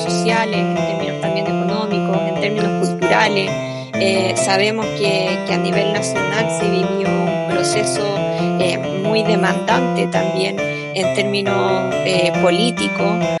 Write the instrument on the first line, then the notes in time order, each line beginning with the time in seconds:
harpsichord
Already playing: A4
0.06 F3
0.28 G3 G4
0.53 F3
0.76 E3 C5
1.00 D3
1.23 E3
1.46 F3
1.69 G3
1.91 F3
2.14 E3
2.36 D3
2.58 F3 A4
3.02 E3 A#4
3.25 D3
3.47 C3 C5
3.94 A2 D5
4.15 A#2
4.37 C3 E5
4.82 D3 C5
5.04 E3
5.27 G3 G4
5.48 F3
5.73 E3 A4
5.95 C3
6.16 D3 A#4
6.37 E3
6.60 F3 A4
6.83 G3
7.05 F3 G4
7.27 E3
7.51 D3 F4
7.72 C3
7.95 D3 A4
8.16 E3
8.38 F3
8.61 C3
8.84 D3
9.05 E3
9.26 F3
9.48 G3
9.69 F3 B4
10.14 E3 C5
10.58 D3 D5
11.03 C3 E5
11.46 B2 F5
11.68 C3
11.91 D3 E5
12.13 E3
12.34 F3 D5
12.77 G3 D5
12.99 F3
13.21 E3 C5